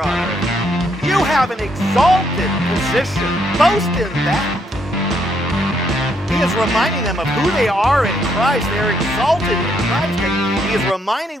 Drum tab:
HH |o-o-o-o-|o-o-o-o-|o-o-o-o-|o-o-o-o-|
SD |--o---o-|--o---o-|--o---o-|--o---o-|
BD |o-o-o-o-|o-o-o-o-|o-o-o-o-|o-o-o-o-|

HH |o-o-o-o-|o-o-o-o-|o-o-o-o-|
SD |--o---o-|--o---o-|--o---o-|
BD |o-o-o-o-|o-o-o-o-|o-o-o-o-|